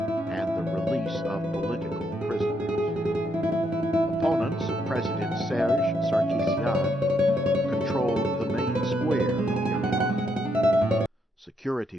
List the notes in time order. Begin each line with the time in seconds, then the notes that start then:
Already playing: A2
0.08 E4
0.17 C#4
0.27 E4
0.37 E4
0.47 E4
0.58 E3
0.67 C#5
0.77 C#5
0.87 C#5
0.97 C#4
1.06 B4
1.15 B4
1.25 B4
1.34 E3
1.44 B4
1.54 B4
1.63 B4
1.73 C#4
1.82 A4
1.92 A4
2.01 A4
2.12 A2
2.21 G#4
2.31 G#4
2.40 G#4
2.50 D4
2.60 G#4
2.69 G#4
2.78 G#4
2.88 E3
2.96 G#4
3.05 G#4
3.15 G#4
3.25 D4
3.34 E4
3.43 E4
3.52 E4
3.63 E3
3.72 E4
3.83 E4
3.93 E4
4.03 D4
4.13 E4
4.22 E4
4.31 E4
4.42 A2
4.52 A4
4.61 A4
4.69 A4
4.78 C#4
4.86 A4
4.95 A4
5.05 A4
5.14 E3
5.22 F#5
5.31 F#5
5.40 F#5
5.50 C#4
5.59 E5
5.69 E5
5.78 E5
5.86 E3
5.95 E5
6.03 E5
6.12 E5
6.21 C#4
6.31 D5
6.39 D5
6.47 D5
6.57 C#3
6.66 C#5
6.75 C#5
6.84 C#5
6.93 C#4
7.02 C#5
7.10 C#5
7.19 C#5
7.28 A3
7.37 C#5
7.46 C#5
7.55 C#5
7.64 C#4
7.73 A4
7.81 A4
7.90 A4
8.00 A3
8.08 A4
8.16 A4
8.25 A4
8.33 C#4
8.41 A4
8.50 A4
8.58 A4
8.67 B2
8.75 B4
8.83 B4
8.92 B4
9.01 D4
9.11 B4
9.20 B4
9.29 B4
9.38 G#3
9.48 G#5
9.56 G#5
9.65 G#5
9.74 D4
9.84 F#5
9.92 F#5
10.00 F#5
10.09 G#3
10.18 F#5
10.28 F#5
10.36 F#5
10.45 D4
10.55 E5
10.63 E5
10.73 E5
10.81 A2
10.91 C#5
11.01 C#5